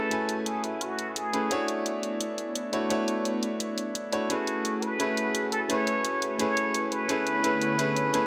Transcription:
Already playing: A3 C#4 E4 F#4 G#4 A4 B4 G#5
0.10 A3 C#4 E4 B4 G#5, closed hi-hat
0.29 closed hi-hat
0.46 G#4, closed hi-hat
0.64 E4, closed hi-hat
0.81 F#4, closed hi-hat
0.99 closed hi-hat
1.16 G#4, closed hi-hat
1.33 A3 C#4 E4 G#4 B4, closed hi-hat
1.50 A3 B3 D4 E4 F#4 C#5, closed hi-hat
1.68 closed hi-hat
1.86 closed hi-hat
2.03 closed hi-hat
2.21 closed hi-hat
2.38 closed hi-hat
2.55 closed hi-hat
2.72 A3 D4 E4 F#4 C#5, closed hi-hat
2.89 A3 D4 E4 F#4 C#5, closed hi-hat
3.08 closed hi-hat
3.25 closed hi-hat
3.43 closed hi-hat
3.60 closed hi-hat
3.78 closed hi-hat
3.95 closed hi-hat
4.12 A3 D4 E4 F#4 C#5, closed hi-hat
4.29 A3 C#4 E4 F#4 G#4 B4, closed hi-hat
4.47 closed hi-hat
4.65 closed hi-hat
4.82 B4, closed hi-hat
4.99 A3 C#4 E4 G#4 B4, closed hi-hat
5.17 closed hi-hat
5.35 closed hi-hat
5.52 A4, closed hi-hat
5.69 A3 C#4 E4 G#4 B4 C#5, closed hi-hat
5.87 closed hi-hat
6.05 closed hi-hat
6.22 closed hi-hat
6.38 A3 C#4 E4 G#4 B4 C#5, closed hi-hat
6.57 closed hi-hat
6.74 closed hi-hat
6.92 B4, closed hi-hat
7.08 D3 A3 B3 C#4 E4 G#4 B4 C#5, closed hi-hat
7.27 closed hi-hat
7.43 A3 C#4 E4 G#4 B4, closed hi-hat
7.61 closed hi-hat
7.78 A3 C#4 E4 G#4 B4, closed hi-hat
7.96 closed hi-hat
8.13 A3 C#4 E4 G#4 B4, closed hi-hat

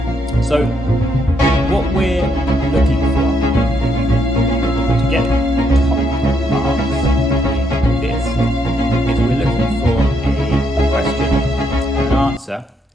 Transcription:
Already playing: A#1 A#3 C#4 F4 F#4 A#4 C#5 F5 D#6, swell
0.06 A#1 A#2 A#3 F5
0.33 A#1 A#2 F3, taiko
0.59 A#1 A#2 A#3
0.87 A#1 A#2 F3, taiko low-mid
1.00 A#2 C#4, taiko low-mid
1.14 taiko mid
1.27 A#2 C#4, taiko low
1.39 C#2 C#3 G#3 C#4 E4 C#5 E5, taiko, impact
1.55 taiko mid
1.66 C#2 C#3 C#4 G#4
1.80 C#3 C#4 E4
1.94 C#2 C#3 C#4
2.20 C#2 C#3 C#4 G#4 C#5
2.35 C#3 C#4
2.48 C#2 C#3 C#4 E4
2.60 C#3 C#4 G#4
2.74 C#2 C#3 C#4, taiko
2.89 taiko mid
3.01 C#2 C#3 C#4 G#4
3.15 C#3 C#4, taiko
3.41 C#3 C#4 G#4
3.53 A#1 A#2 A#3 C#4 F4 F5, taiko
3.69 taiko mid
3.81 A#1 A#2 C#4 A#4
3.95 A#2 C#4 F4
4.08 A#1 A#2 C#4
4.35 A#1 A#2 C#4 A#4
4.49 A#2 C#4
4.61 A#1 A#2 C#4 F4 E6
4.75 A#2 C#4 A#4
4.89 A#1 A#2 C#4, taiko
5.03 taiko mid
5.16 A#1 A#2 C#4 A#4
5.30 A#2 C#4, taiko
5.57 A#2 C#4 A#4
5.69 C#2 C#3 G#3 C#4 E4 E5, taiko
5.83 taiko mid
5.95 C#2 C#3 C#4 G#4 G#5
6.10 C#3 C#4 E4
6.23 C#2 C#3 C#4
6.49 C#2 C#3 C#4 G#4
6.64 C#3 C#4
6.76 C#2 C#3 C#4
6.81 E4
6.91 C#3 C#4 G#4
7.02 C#2 C#3 C#4, taiko
7.07 C#4
7.17 taiko mid
7.30 C#2 C#3 C#4 G#4
7.44 C#3 C#4, taiko
7.71 C#3 C#4 G#4
7.83 A#1 A#2 A#3 C#4 F4 C#5 F5, taiko
7.98 taiko mid
8.10 A#1 A#2 C#4 A#4
8.25 A#2 C#4 F4
8.37 A#1 A#2 C#4
8.64 A#1 A#2 C#4 A#4
8.78 A#2 C#4
8.90 A#1 A#2 C#4 F4
9.05 A#2 C#4 A#4
9.18 A#1 A#2 C#4, taiko
9.31 taiko mid
9.44 A#1 A#2 C#4 A#4, taiko mid
9.58 A#2 C#4, taiko high
9.71 taiko high
9.84 A#2 C#4 A#4, taiko low
9.97 C#2 C#3 G#3 C#4 G#4 E5, taiko
10.11 taiko mid
10.24 C#2 C#3 C#4 G#4
10.37 C#3 C#4 E4
10.50 C#2 C#3 C#4
10.77 C#2 C#3 C#4 E4 G#4 E5
10.91 C#3 C#4
11.04 C#2 C#3 C#4 E4
11.18 C#3 C#4 G#4
11.31 C#2 C#3 C#4, taiko
11.45 taiko mid
11.57 C#2 C#3 C#4 G#4
11.71 C#3 C#4, taiko
11.96 C#3 C#4 G#4
12.10 A#1 A#2 C#4 F4 F5, taiko
12.26 taiko mid

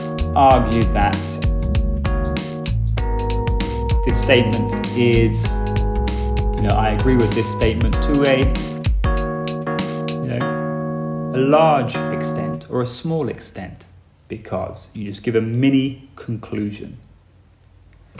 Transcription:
Already playing: D#3 A#3 F#4 C#5
0.19 E2, closed hi-hat, shaker
0.39 shaker
0.50 D#2 D#3 A#3 F#4 C#5, kick, closed hi-hat, shaker
0.72 closed hi-hat
0.82 kick, closed hi-hat, shaker
1.01 F#2, shaker
1.12 snare, closed hi-hat, shaker
1.42 kick, closed hi-hat, shaker
1.62 C#2, shaker
1.74 kick, closed hi-hat, shaker
2.05 D#3 A#3 F#4 C#5, kick, closed hi-hat, shaker
2.24 shaker
2.37 snare, closed hi-hat, shaker
2.66 A1, closed hi-hat, shaker
2.86 shaker
2.97 G#1 G#2 G#3 B3 F#4 A#4 A#5, kick, closed hi-hat, shaker
3.19 closed hi-hat
3.29 closed hi-hat, shaker
3.47 B1, kick, shaker
3.60 snare, closed hi-hat, shaker
3.89 kick, closed hi-hat, shaker
4.09 G#1 G#2 G#3 B3 F#4, kick
4.22 closed hi-hat, shaker
4.52 closed hi-hat, shaker
4.72 G#2 G#3 B3 F#4
4.84 snare, closed hi-hat, shaker
5.13 A1, closed hi-hat, shaker
5.34 shaker
5.44 G#1 G#2 G#3 F#4 G#4 B4 G#5, kick, closed hi-hat
5.67 closed hi-hat
5.76 kick, closed hi-hat
5.95 B1
6.08 snare, closed hi-hat
6.37 kick, closed hi-hat
6.58 G#1
6.70 kick, closed hi-hat
6.98 G#2 G#3 F#4 B4, kick, closed hi-hat
7.20 snare
7.32 B4 B5, snare, closed hi-hat
7.61 E2, closed hi-hat
7.81 kick
7.93 D#3 A#3 F#4 C#5, kick, closed hi-hat
8.14 closed hi-hat
8.25 closed hi-hat
8.42 kick
8.55 snare, closed hi-hat
8.84 kick, closed hi-hat
9.04 D#3 A#3 F#4 C#5, kick
9.17 closed hi-hat
9.48 closed hi-hat
9.66 D#3 A#3 F#4 C#5
9.79 snare, closed hi-hat
10.08 closed hi-hat
10.40 D#3 A#3 F#4 C#5
11.94 D#3 A#3 F#4 C#5

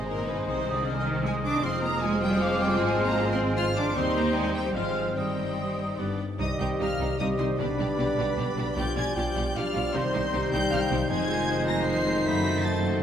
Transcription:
Already playing: G#1 G#2 D#3 G#3 C4 D#4 G#4 C5 D#5
0.08 A#2 G#4 A#4 C6
0.28 B2 D#4 B4
0.46 C2 C3 C5 D#6
0.66 C4
0.73 D3 D5
0.85 G#4 F6
0.99 D#3 D#5
1.06 C5
1.24 G#3 G#4 G#5 D#6
1.44 D4 D#4 D6
1.62 F1 F2 F3 G#3 C4 F4 G#4 C5 F5 C6
1.83 A#3 C4 A#5
2.02 G#3 G#4 G#5
2.21 G3 C5 G5
2.40 F3 G#4 F5 D6
2.60 G3 F4 G5
2.79 G#1 G#2 G#3 G#5 C6
2.99 C4
3.05 A#3 A#5
3.19 C5
3.31 C4 C6
3.38 F4
3.57 F4 C5 C6 F6
3.76 D4 D6
3.96 D#2 D#3 G3 C4 D#4 G4 C5 G5 C6
4.16 A#3 C4 A#5
4.35 G#3 C5 G#5
4.54 G3 G4 G5
4.74 G#1 G#2 F3 G#3 C4 F4 C5 F5 F6
4.96 F4 C5
5.15 G1 G2 D#3 G3 C4 D#4 C5 D#5 G5 D#6
5.38 C4
5.59 C5
5.79 D#4
5.98 G1 G2 D3 G3 B3 D4 B4 D5
6.20 D4 D5
6.39 C2 C3 D#3 G3 C4 D#4 G4 C5 D#5 D#6
6.59 C2 G3 C4 D#4 C5 G5 G6
6.79 C2 G3 D#4 C5 F5 F6
6.99 C2 G3 D#4 C5
7.18 C2 D#3 G3 C4 D#4 G4 C5 D#5 D#6
7.38 C2 G3 D#4 C5 C6
7.58 B1 B2 D3 G3 D4 G4 B4 D5 B5
7.78 B1 B2 G3 D4 G4 D5
7.96 B1 B2 G3 B3 D4 G4 D5
8.16 B1 B2 G3 D4 G4 D5
8.37 B1 B2 G3 D4 G4 D5
8.56 B1 B2 G3 B3 D4 G4 D5
8.76 B1 B2 F3 G3 D4 F4 G4 D5 G5 G6
8.96 B1 B2 G3 D4 F4 G4 D5 G#5 G#6
9.15 B1 B2 F3 G3 D4 F4 G4 D5 G5 G6
9.35 B1 B2 G3 F4 G4 D5
9.54 B1 B2 F3 G3 D4 F4 G4 D5 F5 F6
9.74 B1 B2 G3 B3 F4 G4 D5
9.94 C2 C3 D#3 G3 C4 D#4 G4 C5 C6
10.14 C2 C3 G3 C4 D#4 G4 C5
10.33 C2 C3 G3 D#4 G4 C5
10.52 C2 C3 G3 D#4 G4 C5 G5 G6
10.70 C2 C3 G3 D#4 G4 C5 F5 F6
10.80 G5 G6
10.91 C2 C3 G3 D#4 G4 C5
11.09 F1 F2 D#3 F3 G#3 C4 D#4 F4 G#4 C5 G#5 G#6
11.29 G#3 C4 F4 D#5
11.47 F3 D#4 G#4 C5
11.67 G#3 C4 F4 G#4 D#5 A#5 A#6
11.86 F3 D#4 G#4 C5 C6 C7
12.05 C3 G#3 C4 F4 D#5
12.25 F#1 F#2 A3 D#4 F#4 C5 B5 B6
12.44 C4 F#4 A4 D#5
12.63 A3 D#4 F#4 C5 A5 A6
12.82 C4 F#4 A4 D#5

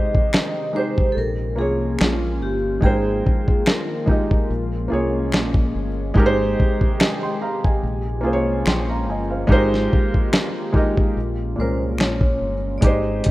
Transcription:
Already playing: C3 D#3 G#3 D#4 G4 C5 D#5
0.15 kick
0.33 finger snap, snare
0.73 G#3 D#4 G4 C5
0.78 C5
0.98 kick
1.12 F3 A#3 C#4 F4 A4
1.17 A#1 A#4
1.56 C2 A#3 F4 G#4
1.61 C#5
1.99 A#1, finger snap
2.01 F4, finger snap, snare
2.42 G1 G4
2.81 G#1 D#3 F3 G#3 A#3 D#4 G#4 G5, kick
2.85 A#4 C5
3.27 kick
3.48 kick
3.66 A#4, finger snap, snare
4.06 G#3 D#4 G4, kick
4.10 A#4 D#5
4.31 kick
4.49 A#1 F3 A#3 C#4
4.88 A#3 F4 G#4
4.92 C2 C#5
5.32 A#1, finger snap, snare
5.54 kick
5.75 G1
6.14 G#1 C3 D#3 G#3 D#4 G4, kick
6.19 A#4
6.26 C5
6.60 kick
6.81 kick
7.00 D#5 G#5, finger snap, snare
7.23 G5 C6
7.41 F5 A#5
7.64 D#5 G#5, kick
7.82 A#1 F3 A#3 C#4 F4
8.21 C2 A#3 F4 G#4
8.26 C5
8.33 C#5
8.66 A#1 G5 C6, finger snap, snare
8.89 F5 A#5
9.08 G1 D#5 G#5
9.31 C5 F5
9.47 G#1 D#3 G#3 D#4 G4, kick
9.51 A#4 C5
9.74 snare
9.93 kick
10.14 kick
10.33 finger snap, snare
10.72 G#3 D#4 G4 A#4, kick
10.77 D#5
10.97 kick
11.15 A#1 F3 C#4
11.56 C2 A#2 G#3 C#4
11.60 A#4 C5
11.98 A#1, finger snap
12.00 C#5, finger snap, snare
12.21 kick
12.41 G1
12.78 G#3 C4 D5
12.82 G#1 D#3 D#4 G4 D#5, kick, closed hi-hat
12.86 C5
13.24 kick, closed hi-hat

